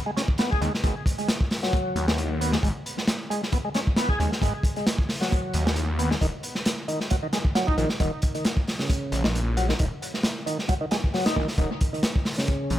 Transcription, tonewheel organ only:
0.06 0.11 G#3 loud
0.17 0.22 C#4 loud
0.39 0.50 B3 medium
0.51 0.61 G#4 loud
0.61 0.73 G#3 loud
0.83 0.95 G#3 medium
1.18 1.28 G#3 medium
1.63 2.06 F#3 medium
2.08 2.12 G#3 medium
2.41 2.51 B3 medium
2.53 2.57 G#3 medium
2.63 2.68 G#3 medium
3.30 3.42 G#3 loud
3.53 3.58 B3 medium
3.65 3.69 G#3 loud
3.75 3.80 C#4 loud
3.97 4.09 B3 medium
4.09 4.19 G#4 loud
4.20 4.31 G#3 loud
4.42 4.53 G#3 medium
4.77 4.86 G#3 medium
5.21 5.65 F#3 medium
5.66 5.71 G#3 medium
5.99 6.10 B3 medium
6.11 6.15 G#3 medium
6.21 6.27 D#3 medium
6.88 7.00 D#3 loud
7.11 7.16 F#3 medium
7.23 7.27 D#3 loud
7.33 7.38 G#3 loud
7.55 7.67 F#3 medium
7.67 7.77 D#4 loud
7.78 7.89 D#3 loud
8.00 8.12 D#3 medium
8.35 8.44 D#3 medium
8.80 9.23 C#3 medium
9.24 9.29 D#3 medium
9.57 9.68 F#3 medium
9.69 9.74 D#3 medium
9.80 9.85 D#3 medium
10.46 10.58 D#3 loud
10.69 10.74 F#3 medium
10.81 10.86 D#3 loud
10.91 10.97 G#3 loud
11.14 11.25 F#3 medium
11.26 11.35 D#4 loud
11.36 11.47 D#3 loud
11.58 11.70 D#3 medium
11.93 12.03 D#3 medium
12.38 12.78 C#3 medium

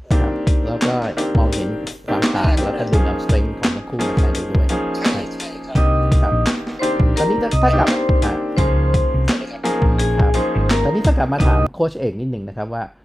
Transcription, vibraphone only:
5.76 6.42 D#5 loud
5.76 6.43 D#6 medium
6.79 6.98 C5 medium
6.79 6.99 C6 medium
7.16 7.48 A#4 medium
7.16 7.49 A#5 medium
7.52 7.84 D#5 medium
7.52 7.84 D#6 medium
7.86 8.19 C5 medium
7.86 8.19 C6 medium
8.57 9.24 C5 loud
8.57 9.24 C6 medium
9.63 9.82 A#4 medium
9.63 9.82 A#5 medium
9.99 10.31 G#4 medium
9.99 10.31 G#5 medium
10.34 10.66 C5 medium
10.34 10.67 C6 medium
10.70 11.01 A#4 medium
10.70 11.02 A#5 medium
11.39 11.66 D#5 loud
11.39 11.66 D#6 medium

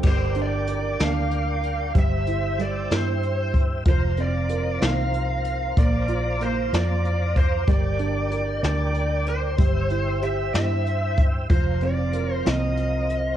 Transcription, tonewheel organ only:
0.04 1.93 A#4 medium
0.04 1.93 D5 medium
0.04 1.93 G5 medium
0.04 1.93 D6 medium
1.94 3.84 C5 medium
1.94 3.84 E5 medium
1.94 3.84 G5 medium
1.94 3.84 E6 medium
3.85 7.64 C5 medium
3.85 7.64 F5 medium
3.85 7.64 A#5 medium
5.78 9.56 D6 medium
7.69 9.58 A#4 medium
7.69 9.58 D5 medium
7.69 11.47 G5 medium
9.59 13.36 C5 medium
9.59 11.48 E5 medium
9.59 11.48 E6 medium
11.49 13.36 F5 medium
11.49 13.36 A#5 medium

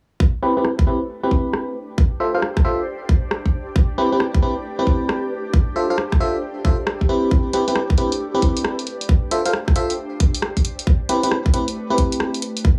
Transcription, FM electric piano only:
0.43 0.54 C4 medium
0.43 0.54 E4 medium
0.43 0.54 G4 medium
0.43 0.54 B4 loud
0.57 0.69 C4 medium
0.57 0.69 E4 medium
0.57 0.69 G4 medium
0.57 0.69 B4 medium
0.87 0.99 C4 medium
0.87 0.99 E4 medium
0.87 0.99 G4 medium
0.87 0.99 B4 medium
1.23 1.75 C4 medium
1.23 1.75 E4 medium
1.23 1.75 G4 medium
1.23 1.75 B4 medium
2.20 2.31 F4 medium
2.20 2.31 A4 medium
2.20 2.31 C5 medium
2.20 2.31 E5 medium
2.35 2.41 F4 medium
2.35 2.41 A4 medium
2.35 2.41 C5 medium
2.35 2.41 F5 medium
2.65 2.82 F4 medium
2.65 2.82 A4 medium
2.65 2.82 C5 medium
2.65 2.82 E5 loud
3.98 4.10 C4 medium
3.98 4.10 E4 medium
3.98 4.10 G4 medium
3.98 4.10 B4 loud
4.12 4.25 C4 medium
4.12 4.25 E4 medium
4.12 4.25 G4 medium
4.12 4.25 B4 medium
4.42 4.54 C4 medium
4.42 4.54 E4 medium
4.42 4.54 G4 medium
4.42 4.54 B4 medium
4.79 5.30 C4 medium
4.79 5.30 E4 medium
4.79 5.30 G4 medium
4.79 5.30 B4 medium
5.76 5.87 F4 medium
5.76 5.87 A4 medium
5.76 5.87 C5 medium
5.76 5.87 E5 medium
5.90 5.97 F4 medium
5.90 5.97 A4 medium
5.90 5.97 C5 medium
5.90 5.97 F5 medium
6.20 6.37 F4 medium
6.20 6.37 A4 medium
6.20 6.37 C5 medium
6.20 6.37 E5 loud
6.65 6.77 F4 medium
6.65 6.77 A4 medium
6.65 6.77 C5 medium
6.65 6.77 E5 medium
7.09 7.52 C4 medium
7.09 7.52 E4 medium
7.09 7.52 G4 medium
7.09 7.52 B4 medium
7.54 7.65 C4 medium
7.54 7.65 E4 medium
7.54 7.65 G4 medium
7.54 7.65 B4 loud
7.68 7.80 C4 medium
7.68 7.80 E4 medium
7.68 7.80 G4 medium
7.68 7.80 B4 medium
7.98 8.10 C4 medium
7.98 8.10 E4 medium
7.98 8.10 G4 medium
7.98 8.10 B4 medium
8.35 8.86 C4 medium
8.35 8.86 E4 medium
8.35 8.86 G4 medium
8.35 8.86 B4 medium
9.31 9.42 F4 medium
9.31 9.42 A4 medium
9.31 9.42 C5 medium
9.31 9.42 E5 medium
9.46 9.52 F4 medium
9.46 9.52 A4 medium
9.46 9.52 C5 medium
9.46 9.52 F5 medium
9.76 9.93 F4 loud
9.76 9.93 A4 medium
9.76 9.93 C5 medium
9.76 9.93 E5 loud
11.09 11.21 C4 medium
11.09 11.21 E4 medium
11.09 11.21 G4 medium
11.09 11.21 B4 loud
11.24 11.36 C4 medium
11.24 11.36 E4 medium
11.24 11.36 G4 medium
11.24 11.36 B4 medium
11.54 11.65 C4 medium
11.54 11.65 E4 medium
11.54 11.65 G4 medium
11.54 11.65 B4 medium
11.90 12.42 C4 medium
11.90 12.42 E4 medium
11.90 12.42 G4 medium
11.90 12.42 B4 medium

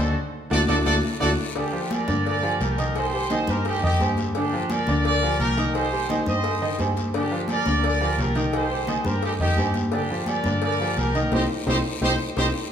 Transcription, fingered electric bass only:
0.00 0.14 D2 loud
0.51 0.64 D2 loud
0.69 0.82 D2 loud
0.87 0.99 D2 loud
1.22 1.34 D2 loud
2.08 2.57 G2 loud
2.61 3.42 C2 medium
3.48 3.80 G2 medium
3.83 3.99 F2 medium
4.01 4.82 G2 loud
4.87 5.36 D2 loud
5.39 6.21 C2 medium
6.27 6.75 G2 medium
6.79 7.61 G2 medium
7.66 8.15 D2 loud
8.18 9.00 C2 medium
9.05 9.38 G2 loud
9.39 9.56 F2 medium
9.57 10.39 G2 loud
10.45 10.94 G2 loud
10.97 11.30 C2 loud
11.32 11.45 C2 loud
11.67 11.80 C2 loud
12.01 12.15 C2 loud
12.37 12.50 C2 loud

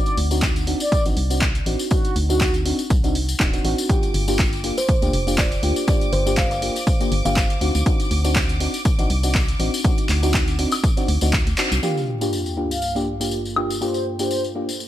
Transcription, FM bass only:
0.18 0.75 D2 loud
1.06 1.14 A1 medium
1.17 1.61 C2 loud
1.66 1.76 A1 medium
2.16 2.73 D2 loud
2.90 3.35 C2 medium
3.40 3.59 D1 medium
3.65 3.75 A1 loud
4.14 4.72 G1 loud
5.02 5.10 D2 medium
5.13 5.58 F1 loud
5.63 5.73 D2 medium
6.13 6.70 G1 loud
7.12 7.22 G1 loud
7.25 7.57 G1 medium
7.61 7.71 D2 medium
7.75 7.83 D2 medium
8.11 8.68 D2 loud
8.99 9.07 A1 medium
9.10 9.55 C2 loud
9.60 9.70 A1 medium
10.09 10.67 D2 loud
11.08 11.18 D2 loud
11.22 11.46 D2 medium
11.47 11.55 D2 medium
11.72 11.80 C2 medium

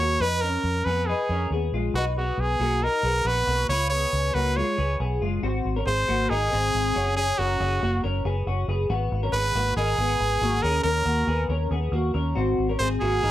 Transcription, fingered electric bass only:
0.00 0.16 D#2 medium
0.20 0.56 F2 loud
0.64 0.82 F2 loud
0.86 1.13 F2 medium
1.29 1.47 F2 medium
1.51 1.69 D#2 medium
1.72 1.91 A#1 medium
1.94 2.30 B1 loud
2.38 2.56 B1 loud
2.60 2.87 B1 loud
3.03 3.21 B1 medium
3.25 3.43 A#1 loud
3.47 3.65 B1 medium
3.69 4.05 C#2 loud
4.13 4.31 C#2 loud
4.34 4.61 C#2 medium
4.78 4.96 C#2 medium
5.00 5.18 B1 medium
5.21 5.39 F#1 medium
5.43 5.61 G#1 loud
5.65 5.83 G#1 medium
5.87 6.04 G#1 loud
6.08 6.26 G#1 medium
6.31 6.48 G#1 loud
6.53 6.70 G#1 loud
6.75 6.92 G#1 loud
6.96 7.31 F#1 loud
7.39 7.56 F#1 loud
7.60 7.78 F#1 loud
7.82 8.00 F#1 loud
8.04 8.21 F#1 loud
8.25 8.43 F#1 loud
8.47 8.65 F#1 loud
8.68 8.86 F#1 loud
8.90 9.08 G#1 loud
9.12 9.30 G#1 loud
9.32 9.51 G#1 loud
9.55 9.73 G#1 loud
9.76 9.94 G#1 loud
9.98 10.16 G#1 loud
10.20 10.38 G#1 loud
10.41 10.59 G#1 loud
10.63 10.81 D#2 loud
10.84 11.02 D#2 loud
11.06 11.24 D#2 loud
11.27 11.46 D#2 loud
11.49 11.67 D#2 loud
11.71 11.89 D#2 loud
11.92 12.10 D#2 loud
12.14 12.33 D#2 loud
12.37 12.55 G#1 loud
12.58 12.76 G#1 medium
12.80 12.98 G#1 loud
13.02 13.19 G#1 loud
13.24 13.31 G#1 loud

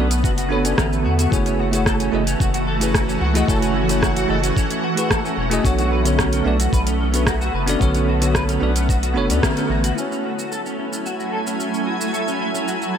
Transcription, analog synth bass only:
0.00 0.25 B1 loud
0.24 0.74 F#1 medium
0.78 1.06 A1 medium
1.05 1.27 E2 medium
1.32 2.09 F#1 loud
2.13 2.36 F#1 loud
2.40 3.18 F#1 medium
3.21 3.44 C#2 medium
3.48 4.26 F#1 loud
4.29 4.52 F#1 loud
5.37 5.60 E1 medium
5.64 6.42 B1 loud
6.46 6.68 B1 loud
6.73 7.50 B1 medium
7.54 7.76 F#1 medium
7.81 8.58 B1 loud
8.62 9.17 B1 medium
9.16 9.31 F#1 medium
9.30 9.41 D2 loud
9.70 9.92 A1 medium

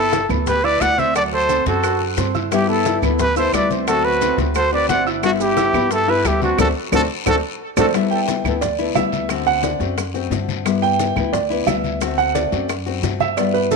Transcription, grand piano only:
0.00 0.10 B5 medium
0.12 0.27 E4 medium
0.12 0.27 E5 medium
0.12 0.27 E6 medium
0.29 0.58 B3 medium
0.29 0.58 B4 medium
0.29 0.58 B5 medium
0.64 0.92 E4 medium
0.64 0.92 E5 medium
0.64 0.92 E6 medium
0.98 1.12 C4 medium
0.98 1.12 C5 medium
0.98 1.12 C6 medium
1.15 1.43 F#3 medium
1.15 1.43 F#4 medium
1.15 1.44 F#5 medium
1.49 1.77 C4 medium
1.49 1.77 C5 medium
1.49 1.77 C6 medium
1.83 2.11 F#4 medium
1.83 2.11 F#5 medium
1.83 2.12 F#6 medium
2.17 2.31 C4 medium
2.17 2.31 C5 medium
2.17 2.31 C6 medium
2.34 2.62 E4 medium
2.34 2.63 E5 medium
2.34 2.63 E6 medium
2.69 2.83 B3 medium
2.69 2.83 B4 medium
2.69 2.83 B5 medium
2.86 3.00 E4 medium
2.86 3.00 E5 medium
2.86 3.00 E6 medium
3.03 3.31 B3 medium
3.03 3.31 B4 medium
3.03 3.31 B5 medium
3.37 3.64 E4 medium
3.37 3.65 E5 medium
3.37 3.65 E6 medium
3.70 3.84 C4 medium
3.70 3.85 C5 medium
3.70 3.85 C6 medium
3.87 4.15 F#3 medium
3.87 4.15 F#4 medium
3.87 4.16 F#5 medium
4.21 4.49 C4 medium
4.21 4.49 C5 medium
4.21 4.49 C6 medium
4.55 4.83 F#4 medium
4.55 4.83 F#5 medium
4.55 4.84 F#6 medium
4.89 5.03 C4 medium
4.89 5.03 C5 medium
4.89 5.04 C6 medium
5.06 5.34 E4 medium
5.06 5.34 E5 medium
5.06 5.34 E6 medium
5.40 5.54 B3 medium
5.40 5.54 B4 medium
5.40 5.54 B5 medium
5.57 5.71 E4 medium
5.57 5.71 E5 medium
5.57 5.71 E6 medium
5.74 6.02 B3 medium
5.74 6.02 B4 medium
5.74 6.02 B5 medium
6.08 6.36 E4 medium
6.08 6.36 E5 medium
6.08 6.36 E6 medium
6.42 6.56 C4 medium
6.42 6.56 C5 medium
6.42 6.56 C6 medium
6.59 6.70 A4 medium
6.59 6.70 C5 medium
6.59 6.70 D5 medium
6.92 7.03 A4 medium
6.92 7.03 C5 loud
6.92 7.03 D5 medium
7.26 7.37 A4 loud
7.26 7.37 C5 loud
7.26 7.37 D5 medium
7.77 7.88 A4 medium
7.77 7.88 C5 medium
7.77 7.88 D5 medium
8.11 8.58 G5 medium
8.61 8.93 D5 medium
8.95 9.43 E5 medium
9.47 9.63 F#5 loud
9.64 9.95 D5 medium
10.82 11.30 G5 loud
11.33 11.65 D5 medium
11.67 12.15 E5 medium
12.18 12.35 F#5 loud
12.35 12.67 D5 medium
13.21 13.37 E5 medium
13.37 13.54 D5 medium
13.54 13.71 B4 medium
13.71 13.76 A4 medium

